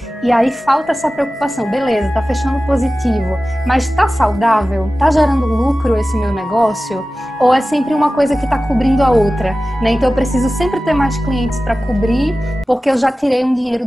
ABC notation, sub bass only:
X:1
M:4/4
L:1/16
Q:"Swing 16ths" 1/4=76
K:G#m
V:1 name="Sub bass" clef=bass
z8 z2 C,,4 C,,2- | C,,6 z C,,3 C,,6 | z8 z2 G,,,4 G,,,2- | G,,,6 z G,,,3 G,,,6 |]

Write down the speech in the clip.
E aí falta essa preocupação. Beleza, está fechando positivo, mas está saudável? Está gerando lucro esse meu negócio? Ou é sempre uma coisa que está cobrindo a outra? Né? Então, eu preciso sempre ter mais clientes para cobrir, porque eu já tirei um dinheiro